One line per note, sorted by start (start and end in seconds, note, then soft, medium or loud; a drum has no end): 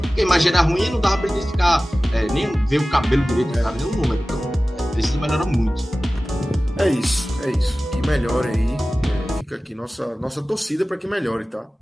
0.00 0.22 C#2 medium
0.00 1.52 E3 medium
0.00 1.54 E3 medium
0.00 1.52 B3 medium
0.00 3.50 G#4 medium
0.00 1.52 D#5 medium
0.00 2.32 D#5 medium
0.00 1.54 B5 medium
0.00 4.35 C#6 medium
0.00 snare loud
0.04 kick loud
0.29 0.38 B1 medium
0.29 0.76 B3 medium
0.29 0.76 D#4 medium
0.29 0.76 E4 medium
0.29 0.76 G#4 loud
0.29 cross-stick medium
0.29 open hi-hat loud
0.29 high conga medium
0.42 0.50 C#5 medium
0.42 low conga medium
0.54 0.63 C#5 medium
0.54 kick loud
0.79 0.88 E2 medium
0.79 1.26 B3 medium
0.79 1.26 D#4 medium
0.79 1.26 E4 medium
0.79 1.26 F#4 medium
0.79 0.90 B4 medium
0.79 open hi-hat medium
0.93 kick medium
1.04 1.26 E5 medium
1.04 kick loud
1.04 snare loud
1.18 high conga medium
1.29 1.38 G#1 medium
1.29 1.43 B3 loud
1.29 1.43 D#4 medium
1.29 1.43 E4 medium
1.29 1.43 G#4 loud
1.29 open hi-hat medium
1.43 1.50 C#2 medium
1.54 1.85 A#1 loud
1.54 3.52 C4 medium
1.54 3.52 C#4 medium
1.54 3.52 F4 medium
1.54 5.54 G#4 medium
1.54 kick loud
1.67 snare soft
1.79 open hi-hat loud
1.93 2.22 A#1 loud
1.93 kick medium
1.93 cross-stick medium
1.93 high conga medium
1.93 low conga medium
2.04 kick loud
2.04 snare loud
2.29 2.38 G#1 medium
2.29 2.50 C4 medium
2.29 2.50 C#4 medium
2.29 2.50 F4 medium
2.29 2.50 G4 medium
2.29 open hi-hat loud
2.29 high conga medium
2.43 2.50 G#4 medium
2.43 5.54 A#5 medium
2.43 low conga medium
2.54 2.63 G#4 medium
2.54 kick loud
2.79 3.01 G#4 medium
2.79 open hi-hat loud
2.93 3.00 C#2 medium
3.04 3.43 F4 medium
3.04 kick loud
3.04 snare loud
3.18 3.25 F2 medium
3.18 high conga medium
3.29 3.38 D#2 medium
3.29 3.50 C4 medium
3.29 3.50 C#4 medium
3.29 3.50 F4 medium
3.29 3.50 G#4 medium
3.29 open hi-hat loud
3.29 high tom medium
3.43 mid tom medium
3.54 3.85 G#1 medium
3.54 5.52 B3 medium
3.54 5.52 D#4 medium
3.54 5.52 F#4 medium
3.54 5.52 A#4 medium
3.54 3.69 A#4 loud
3.54 kick loud
3.54 closed hi-hat medium
3.54 crash medium
3.67 snare soft
3.79 3.94 A#4 medium
3.79 6.24 F#5 medium
3.79 open hi-hat loud
3.92 4.22 G#1 loud
3.92 cross-stick medium
3.92 closed hi-hat medium
3.92 high conga medium
3.92 low conga medium
4.04 4.19 A#4 medium
4.04 kick loud
4.04 snare loud
4.04 closed hi-hat medium
4.10 6.35 B3 medium
4.29 4.38 F#1 medium
4.29 4.76 B3 medium
4.29 4.76 D#4 medium
4.29 4.76 F#4 medium
4.29 4.76 A#4 loud
4.29 4.50 B4 loud
4.29 cross-stick medium
4.29 open hi-hat loud
4.29 high conga medium
4.43 closed hi-hat medium
4.43 low conga medium
4.54 kick loud
4.54 closed hi-hat medium
4.68 4.88 C#5 loud
4.68 closed hi-hat soft
4.79 4.88 B1 loud
4.79 5.26 B3 medium
4.79 5.26 D#4 medium
4.79 5.26 F#4 medium
4.79 5.26 G#4 medium
4.79 open hi-hat loud
4.93 kick medium
4.93 closed hi-hat medium
5.04 kick loud
5.04 snare loud
5.04 closed hi-hat medium
5.18 high conga medium
5.29 5.38 D#2 medium
5.29 5.43 B3 loud
5.29 5.43 D#4 medium
5.29 5.43 F#4 medium
5.29 5.43 A#4 loud
5.29 open hi-hat loud
5.43 5.50 G#1 medium
5.43 closed hi-hat medium
5.54 5.85 B1 loud
5.54 7.52 C#4 medium
5.54 7.52 D4 medium
5.54 7.52 F#4 medium
5.54 7.52 A4 medium
5.54 7.54 A4 medium
5.54 kick loud
5.54 closed hi-hat medium
5.79 5.94 A4 medium
5.79 open hi-hat loud
5.93 6.22 B1 loud
5.93 cross-stick medium
5.93 closed hi-hat medium
5.93 high conga loud
5.93 low conga medium
6.04 kick loud
6.04 snare loud
6.04 closed hi-hat medium
6.09 7.54 D6 medium
6.29 6.38 A1 medium
6.29 6.50 C#4 medium
6.29 6.50 D4 medium
6.29 6.50 F#4 medium
6.29 6.50 G#4 medium
6.29 open hi-hat loud
6.29 high conga medium
6.43 9.41 B5 medium
6.43 closed hi-hat medium
6.43 low conga medium
6.54 6.63 B1 medium
6.54 kick loud
6.54 closed hi-hat medium
6.68 closed hi-hat soft
6.79 6.88 E2 medium
6.79 6.93 C#4 medium
6.79 6.93 D4 medium
6.79 6.93 F#4 medium
6.79 6.94 A4 medium
6.79 6.93 A4 medium
6.79 open hi-hat loud
6.93 closed hi-hat soft
7.03 kick loud
7.03 snare loud
7.03 closed hi-hat medium
7.18 high conga medium
7.29 7.38 B1 medium
7.29 open hi-hat loud
7.43 closed hi-hat medium
7.54 7.85 C#2 loud
7.54 9.41 E3 medium
7.54 9.41 B3 medium
7.54 9.41 G#4 medium
7.54 7.69 B4 medium
7.54 9.41 D#5 medium
7.54 kick loud
7.54 closed hi-hat medium
7.67 snare soft
7.79 7.94 B4 medium
7.79 open hi-hat loud
7.84 9.41 C#6 medium
7.93 8.22 C#2 medium
7.93 cross-stick medium
7.93 closed hi-hat soft
7.93 high conga medium
7.93 low conga medium
8.02 8.19 B4 medium
8.02 9.41 D#5 medium
8.02 kick loud
8.02 snare loud
8.02 closed hi-hat medium
8.29 8.38 B1 medium
8.29 8.76 B3 medium
8.29 8.76 D#4 medium
8.29 8.76 E4 medium
8.29 8.76 G#4 loud
8.29 8.50 C#5 medium
8.29 cross-stick medium
8.29 open hi-hat loud
8.29 high conga medium
8.43 closed hi-hat medium
8.43 low conga medium
8.54 kick loud
8.54 closed hi-hat medium
8.68 8.88 D#5 loud
8.68 closed hi-hat soft
8.79 8.88 E2 loud
8.79 9.26 B3 medium
8.79 9.26 D#4 medium
8.79 9.26 E4 medium
8.79 9.26 F#4 medium
8.79 open hi-hat loud
8.93 kick medium
8.93 closed hi-hat medium
9.04 kick loud
9.04 snare loud
9.04 closed hi-hat medium
9.18 high conga medium
9.29 9.38 G#1 medium
9.29 9.41 B3 medium
9.29 9.41 D#4 medium
9.29 9.41 E4 medium
9.29 9.41 G#4 loud
9.29 open hi-hat loud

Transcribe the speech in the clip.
Porque a imagem era ruim não dava para identificar, é, nem ver o cabelo direito do é. cara, nem o número. Então, é, precisa melhorar muito. É isso, é isso. Que melhore aí. É, fica aqui nossa, nossa torcida para que melhore, tá?